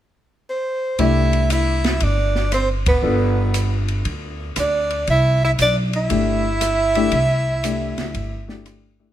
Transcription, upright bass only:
0.99 C2
2.01 G1
3.03 G1
4.06 D2
4.57 D2
5.08 C2
5.59 B1
6.10 G1
7.13 C2
7.99 C#2
8.14 G1

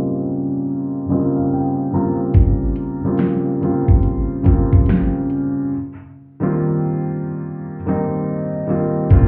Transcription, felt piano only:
Already playing: C#3 G3 A#3 C4 F4
1.09 C#3 G3 A#3 C4 F4 D#5
1.36 F5
1.53 G5
1.92 C#3 G3 A#3 C4 F4 A#5
3.04 C#3 G3 A#3 C4 F4
3.61 C#3 G3 A#3 C4 F4
4.43 C#3 G3 A#3 C4 F4
6.40 D#3 G3 A#3 C4 F4
7.86 D#3 G3 A#3 C4 D#4
8.67 D#3 G3 A#3 C4 F4
9.10 C#3 G3 A#3 C4 F4

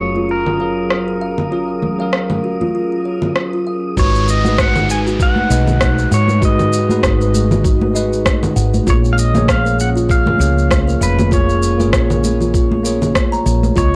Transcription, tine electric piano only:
Already playing: F#3 C#4 F4 A#4 F5
0.59 F#3 C#4 A#4 F5
1.51 F#3 C#4 F4 A#4
1.99 F#3 C#4 A#4 F5
3.97 G#3 D#4 F#4 B4
4.44 G#3 D#4 F#4 B4
5.49 G#3 D#4 F#4 B4
6.41 G#3 D#4 F#4 B4
6.88 G#3 D#4 F#4 B4
7.93 G#3 D#4 F#4 B4
8.87 A#3 F4 G#4 C#5
9.34 F3 A#3 G#4 C#5
10.38 A#3 F4 G#4 C#5
11.31 A#3 F4 G#4 C#5
11.78 A#3 F4 G#4 C#5
12.83 A#3 F4 G#4 C#5
13.76 C#3 B3 F4 D#5

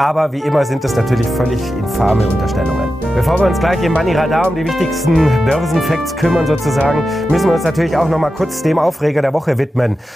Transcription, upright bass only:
0.87 C2
1.81 B1
1.94 C2
3.01 C2
3.73 A#1
4.08 G1
5.15 D2
6.22 A1
7.30 D2
8.24 muted upright bass stroke
8.37 D2

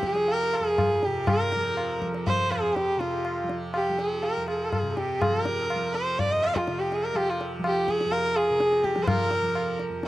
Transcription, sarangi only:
0.06 G#4
0.32 A#4
0.56 G#4
1.04 G4
1.29 A#4
2.27 C5
2.51 G#4
2.75 G4
3.00 F4
3.75 G4
3.99 G#4
4.23 A#4
4.49 G#4
4.97 G4
5.21 G#4
5.42 A#4
5.94 C5
6.19 D5
6.32 D#5
6.44 F5
6.56 F4
6.80 G4
6.94 G#4
7.04 A#4
7.17 G4
7.30 F4
7.67 G4
7.90 G#4
8.12 A#4
8.36 G#4
8.84 G4
9.03 A#4 C5

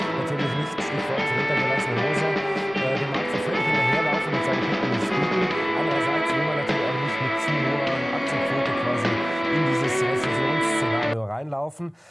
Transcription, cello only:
Already playing: E4
1.17 A4
1.96 G4
3.53 A4
4.32 E4
5.10 F#4
5.51 E4
6.69 E4
7.86 C#4
9.04 E4
9.84 F#4
10.22 E4
11.01 D4

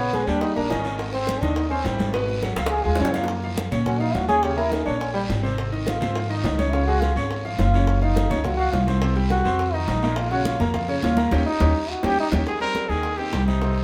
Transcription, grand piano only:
0.14 G#3 G#4 G#5
0.27 G3 G4 G5
0.56 A#3 A#4 A#5
0.71 D#3 D#4 D#5
0.85 D#3 D#4 D#5
1.14 C4 C5 C6
1.42 D#3 D#4 D#5
1.71 C4 C5 C6
1.85 G3 G4 G5
2.13 B2 B3 B4
2.43 F#3 F#4 F#5
2.57 F3 F4 F5
2.84 G#3 G#4 G#5
2.99 C#3 C#4 C#5
3.15 F3 F4 F5
3.44 F3 F4 F5
3.72 C#4 C#5 C#6
3.86 F#3 F#4 F#5
4.00 F3 F4 F5
4.28 C#4 C#5 C#6
4.43 C#3 C#4 C#5
4.57 A#3 A#4 A#5
4.86 C#4 C#5 C#6
5.14 G3 G4 G5
5.43 C3 C4 C5
5.72 D#3 D#4 D#5
6.01 C4 C5 C6
6.15 F3 F4 F5
6.29 D#3 D#4 D#5
6.58 C#4 C#5 C#6
6.73 C#3 C#4 C#5
6.88 G#3 G#4 G#5
7.16 C#4 C#5 C#6
7.45 F3 F4 F5
7.74 C#3 C#4 C#5
8.02 F3 F4 F5
8.30 C#4 C#5 C#6
8.44 F#3 F#4 F#5
8.59 F3 F4 F5
8.87 C4 C5 C6
9.02 C3 C4 C5
9.16 G3 G4 G5
9.45 C4 C5 C6
9.74 D#3 D#4 D#5
10.03 A#2 A#3 A#4
10.31 C#3 C#4 C#5
10.60 A#3 A#4 A#5
10.74 F3 F4 F5
10.88 C#3 C#4 C#5
11.17 A#3 A#4 A#5
11.32 C#4 D#4 G4
11.61 C#4 D#4 G4
12.04 C#4 D#4 G4
12.33 C#4 D#4 G4
12.60 C4 C5
12.90 D#3 D#4
13.18 C4 C5
13.32 G3 G4
13.61 C3 C4

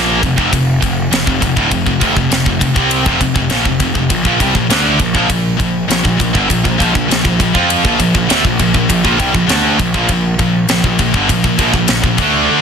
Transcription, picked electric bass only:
Already playing: A#1
0.23 F1
0.38 F1
0.53 F1
0.83 F1
1.14 F1
1.27 F1
1.42 F1
1.57 D1
1.72 F1
1.87 F1
2.02 F1
2.17 F1
2.31 F1
2.46 F1
2.61 F1
2.76 C2
3.06 F1
3.21 F1
3.35 F1
3.50 A#1
3.66 F1
3.80 F1
3.95 F1
4.10 A#1
4.25 A#1
4.40 C2
4.55 A#1
4.70 D2
5.00 A#1
5.15 A#1
5.30 A#1
5.60 A#1
5.89 A#1
6.05 A#1
6.20 A#1
6.35 G1
6.50 A#1
6.65 A#1
6.81 A#1
6.96 A#1
7.10 A#1
7.25 A#1
7.40 A#1
7.55 F2
7.85 A#1
7.99 A#1
8.15 A#1
8.31 D2
8.44 A#1
8.60 A#1
8.75 A#1
8.90 A#1
9.05 A#1
9.20 C2
9.34 A#1
9.50 D2
9.79 A#1
9.94 A#1
10.09 A#1
10.39 A#1
10.69 A#1
10.84 A#1
10.99 A#1
11.14 G1
11.29 A#1
11.44 A#1
11.59 A#1
11.74 A#1
11.89 A#1
12.04 A#1
12.19 D2

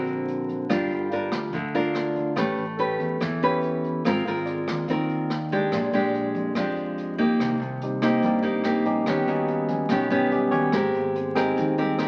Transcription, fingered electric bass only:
Already playing: A#1
0.70 G1
0.90 G1
1.32 D2
1.53 D2
2.37 A1
2.57 A1
3.00 E2
3.21 E2
4.05 G#1
4.25 G#1
4.67 D#2
4.88 D#2
5.72 A#1
5.93 A#1
6.35 F2
6.56 F2
7.39 C2
7.60 C2
8.22 G2
8.85 A#1
9.06 D#2
9.27 D#2
9.89 B1
10.52 D#2
10.73 G#1
10.94 G#1
11.57 D#2

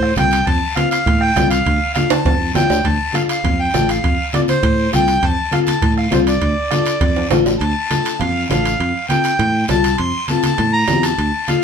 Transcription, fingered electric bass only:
Already playing: A2
0.17 C2
0.47 F2
1.06 A2
1.36 C2
1.66 D2
2.25 F2
2.40 F2
2.55 E2
2.70 D2
2.85 D2
3.44 F2
3.74 A1
4.04 F2
4.63 A2
4.93 C2
5.23 F2
5.82 A2
6.12 C2
6.42 D2
7.01 F2
7.31 A1
7.61 D2
8.21 F2
8.50 A1
8.80 F2
9.39 A2
9.69 C2
9.99 F2
10.59 A2
10.88 E2
11.18 D2

